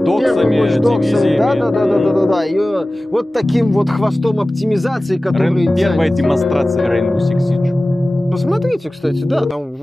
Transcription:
0, 0, Header, 1, 2, 480
1, 0, Start_track
1, 0, Key_signature, -5, "major"
1, 0, Tempo, 750000
1, 1701, Time_signature, 4, 2, 24, 8
1, 6086, End_track
2, 0, Start_track
2, 0, Title_t, "Tine electric piano"
2, 0, Program_c, 0, 4
2, 0, Control_c, 0, 64, 127
2, 0, Note_on_c, 0, 65, 72
2, 0, Note_on_c, 0, 73, 93
2, 131, Note_off_c, 0, 65, 0
2, 157, Note_on_c, 0, 75, 92
2, 164, Note_off_c, 0, 73, 0
2, 166, Note_on_c, 0, 66, 69
2, 206, Note_off_c, 0, 75, 0
2, 212, Note_off_c, 0, 66, 0
2, 269, Note_on_c, 0, 46, 55
2, 269, Note_on_c, 0, 72, 90
2, 272, Note_on_c, 0, 56, 50
2, 277, Note_on_c, 0, 61, 54
2, 277, Note_on_c, 0, 63, 68
2, 720, Note_off_c, 0, 72, 0
2, 723, Note_off_c, 0, 63, 0
2, 746, Note_on_c, 0, 73, 85
2, 756, Note_on_c, 0, 65, 66
2, 1092, Note_off_c, 0, 65, 0
2, 1115, Note_on_c, 0, 75, 86
2, 1123, Note_off_c, 0, 73, 0
2, 1124, Note_on_c, 0, 66, 65
2, 1221, Note_off_c, 0, 66, 0
2, 1225, Note_on_c, 0, 71, 72
2, 1227, Note_off_c, 0, 75, 0
2, 1237, Note_on_c, 0, 63, 57
2, 1439, Note_off_c, 0, 46, 0
2, 1441, Note_off_c, 0, 56, 0
2, 1444, Note_off_c, 0, 61, 0
2, 1469, Control_c, 0, 64, 0
2, 1566, Note_off_c, 0, 71, 0
2, 1572, Note_off_c, 0, 63, 0
2, 1595, Control_c, 0, 64, 127
2, 2190, Note_on_c, 0, 49, 50
2, 2196, Note_on_c, 0, 53, 51
2, 2199, Note_on_c, 0, 59, 56
2, 3383, Note_off_c, 0, 49, 0
2, 3386, Note_off_c, 0, 53, 0
2, 3387, Note_off_c, 0, 59, 0
2, 3390, Note_on_c, 0, 49, 49
2, 3393, Note_on_c, 0, 53, 46
2, 3395, Note_on_c, 0, 59, 49
2, 3602, Note_off_c, 0, 49, 0
2, 3604, Note_off_c, 0, 53, 0
2, 3605, Note_off_c, 0, 59, 0
2, 3627, Note_on_c, 0, 73, 85
2, 3629, Note_on_c, 0, 42, 51
2, 3630, Control_c, 0, 64, 0
2, 3632, Note_on_c, 0, 53, 47
2, 3637, Note_on_c, 0, 58, 55
2, 3638, Note_on_c, 0, 65, 67
2, 3724, Control_c, 0, 64, 127
2, 3973, Note_off_c, 0, 65, 0
2, 3992, Note_on_c, 0, 75, 92
2, 4003, Note_on_c, 0, 66, 76
2, 4004, Note_off_c, 0, 73, 0
2, 4101, Note_off_c, 0, 66, 0
2, 4105, Note_on_c, 0, 72, 95
2, 4106, Note_off_c, 0, 75, 0
2, 4113, Note_on_c, 0, 65, 70
2, 4320, Note_off_c, 0, 42, 0
2, 4321, Note_off_c, 0, 53, 0
2, 4323, Note_off_c, 0, 58, 0
2, 4326, Note_off_c, 0, 72, 0
2, 4331, Note_off_c, 0, 65, 0
2, 4345, Note_on_c, 0, 73, 89
2, 4353, Note_on_c, 0, 65, 66
2, 4584, Note_on_c, 0, 49, 53
2, 4587, Note_on_c, 0, 53, 51
2, 4590, Control_c, 0, 64, 0
2, 4590, Note_on_c, 0, 48, 61
2, 4689, Control_c, 0, 64, 127
2, 5037, Note_off_c, 0, 73, 0
2, 5042, Note_off_c, 0, 65, 0
2, 5277, Note_off_c, 0, 49, 0
2, 5278, Note_off_c, 0, 53, 0
2, 5280, Note_off_c, 0, 48, 0
2, 5550, Control_c, 0, 64, 0
2, 5667, Control_c, 0, 64, 127
2, 5782, Note_on_c, 0, 49, 46
2, 5787, Note_on_c, 0, 60, 42
2, 5791, Note_on_c, 0, 65, 49
2, 5977, Note_on_c, 0, 69, 59
2, 6020, Note_off_c, 0, 69, 0
2, 6020, Note_on_c, 0, 70, 71
2, 6086, Note_off_c, 0, 49, 0
2, 6086, Note_off_c, 0, 60, 0
2, 6086, Note_off_c, 0, 65, 0
2, 6086, Note_off_c, 0, 70, 0
2, 6086, End_track
0, 0, End_of_file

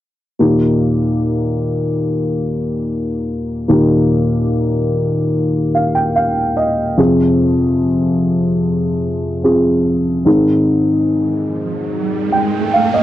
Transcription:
0, 0, Header, 1, 3, 480
1, 0, Start_track
1, 0, Key_signature, -3, "major"
1, 0, Tempo, 821918
1, 238, Time_signature, 4, 2, 24, 8
1, 7606, End_track
2, 0, Start_track
2, 0, Title_t, "Upright piano"
2, 0, Program_c, 0, 0
2, 229, Note_on_c, 0, 58, 38
2, 234, Note_on_c, 0, 46, 37
2, 235, Note_on_c, 0, 63, 34
2, 236, Note_on_c, 0, 39, 36
2, 242, Note_on_c, 0, 67, 41
2, 332, Control_c, 0, 64, 127
2, 2130, Note_off_c, 0, 58, 0
2, 2133, Note_off_c, 0, 46, 0
2, 2133, Note_off_c, 0, 63, 0
2, 2134, Note_off_c, 0, 39, 0
2, 2137, Note_off_c, 0, 67, 0
2, 2151, Note_on_c, 0, 58, 43
2, 2157, Note_on_c, 0, 39, 39
2, 2157, Note_on_c, 0, 63, 38
2, 2158, Note_on_c, 0, 46, 39
2, 2162, Note_on_c, 0, 67, 45
2, 3356, Note_on_c, 0, 77, 39
2, 3468, Note_off_c, 0, 77, 0
2, 3474, Note_on_c, 0, 79, 44
2, 3588, Note_off_c, 0, 79, 0
2, 3595, Note_on_c, 0, 77, 47
2, 3820, Note_off_c, 0, 77, 0
2, 3836, Note_on_c, 0, 75, 43
2, 4051, Note_off_c, 0, 58, 0
2, 4054, Note_off_c, 0, 39, 0
2, 4054, Note_off_c, 0, 63, 0
2, 4055, Note_off_c, 0, 46, 0
2, 4057, Note_off_c, 0, 67, 0
2, 4060, Note_off_c, 0, 75, 0
2, 4069, Note_on_c, 0, 60, 42
2, 4073, Note_on_c, 0, 65, 39
2, 4075, Note_on_c, 0, 41, 43
2, 4075, Note_on_c, 0, 48, 41
2, 4081, Note_on_c, 0, 68, 48
2, 4087, Control_c, 0, 64, 0
2, 4192, Control_c, 0, 64, 127
2, 5491, Note_off_c, 0, 60, 0
2, 5493, Note_off_c, 0, 65, 0
2, 5497, Note_off_c, 0, 68, 0
2, 5508, Note_on_c, 0, 60, 38
2, 5514, Note_on_c, 0, 65, 35
2, 5514, Note_on_c, 0, 68, 42
2, 5973, Note_off_c, 0, 41, 0
2, 5974, Note_off_c, 0, 48, 0
2, 5977, Note_off_c, 0, 60, 0
2, 5985, Note_on_c, 0, 60, 44
2, 5987, Note_off_c, 0, 68, 0
2, 5991, Note_on_c, 0, 44, 46
2, 5991, Note_on_c, 0, 63, 39
2, 5992, Note_on_c, 0, 51, 44
2, 5996, Note_off_c, 0, 65, 0
2, 5996, Note_on_c, 0, 68, 48
2, 6006, Control_c, 0, 64, 0
2, 6104, Control_c, 0, 64, 127
2, 7197, Note_on_c, 0, 79, 45
2, 7421, Note_off_c, 0, 79, 0
2, 7438, Note_on_c, 0, 77, 49
2, 7550, Note_off_c, 0, 77, 0
2, 7556, Note_on_c, 0, 75, 49
2, 7606, Note_off_c, 0, 44, 0
2, 7606, Note_off_c, 0, 51, 0
2, 7606, Note_off_c, 0, 60, 0
2, 7606, Note_off_c, 0, 63, 0
2, 7606, Note_off_c, 0, 68, 0
2, 7606, Note_off_c, 0, 75, 0
2, 7606, End_track
3, 0, Start_track
3, 0, Title_t, "Riser"
3, 0, Program_c, 1, 103
3, 5998, Note_on_c, 1, 60, 51
3, 7606, Note_off_c, 1, 60, 0
3, 7606, End_track
0, 0, End_of_file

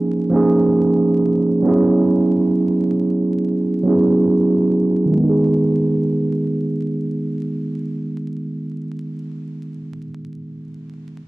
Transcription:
0, 0, Header, 1, 2, 480
1, 0, Start_track
1, 0, Key_signature, 5, "minor"
1, 0, Tempo, 500000
1, 10824, End_track
2, 0, Start_track
2, 0, Title_t, "Tine electric piano"
2, 0, Program_c, 0, 4
2, 0, Control_c, 0, 64, 127
2, 0, Note_on_c, 0, 53, 88
2, 0, Note_on_c, 0, 58, 80
2, 0, Note_on_c, 0, 61, 80
2, 0, Note_on_c, 0, 63, 76
2, 0, Note_on_c, 0, 68, 97
2, 285, Note_off_c, 0, 53, 0
2, 285, Note_on_c, 0, 53, 70
2, 301, Note_off_c, 0, 58, 0
2, 301, Note_on_c, 0, 58, 70
2, 315, Note_off_c, 0, 61, 0
2, 315, Note_on_c, 0, 61, 76
2, 329, Note_off_c, 0, 63, 0
2, 329, Note_on_c, 0, 63, 70
2, 344, Note_off_c, 0, 68, 0
2, 344, Note_on_c, 0, 68, 90
2, 1121, Note_off_c, 0, 53, 0
2, 1129, Note_off_c, 0, 58, 0
2, 1136, Note_off_c, 0, 61, 0
2, 1143, Note_off_c, 0, 63, 0
2, 1151, Note_off_c, 0, 68, 0
2, 1557, Note_on_c, 0, 54, 88
2, 1571, Note_on_c, 0, 59, 81
2, 1580, Control_c, 0, 64, 0
2, 1584, Note_on_c, 0, 61, 75
2, 1600, Note_on_c, 0, 64, 81
2, 1614, Note_on_c, 0, 68, 92
2, 1730, Control_c, 0, 64, 127
2, 2705, Note_off_c, 0, 54, 0
2, 2712, Note_off_c, 0, 59, 0
2, 2719, Note_off_c, 0, 61, 0
2, 2727, Note_off_c, 0, 64, 0
2, 2734, Note_off_c, 0, 68, 0
2, 3679, Note_on_c, 0, 54, 78
2, 3694, Note_on_c, 0, 59, 69
2, 3707, Note_on_c, 0, 61, 67
2, 3722, Note_on_c, 0, 64, 69
2, 3736, Note_on_c, 0, 68, 86
2, 4512, Note_off_c, 0, 54, 0
2, 4520, Note_off_c, 0, 59, 0
2, 4527, Note_off_c, 0, 61, 0
2, 4534, Note_off_c, 0, 64, 0
2, 4541, Note_off_c, 0, 68, 0
2, 4850, Note_on_c, 0, 51, 71
2, 4909, Note_on_c, 0, 56, 66
2, 4965, Note_on_c, 0, 59, 67
2, 4970, Control_c, 0, 64, 0
2, 5025, Note_on_c, 0, 63, 65
2, 5081, Note_on_c, 0, 68, 83
2, 5163, Control_c, 0, 64, 127
2, 9357, Note_off_c, 0, 51, 0
2, 9416, Note_off_c, 0, 56, 0
2, 9472, Note_off_c, 0, 59, 0
2, 9532, Note_off_c, 0, 63, 0
2, 9588, Note_off_c, 0, 68, 0
2, 10761, Control_c, 0, 64, 0
2, 10824, End_track
0, 0, End_of_file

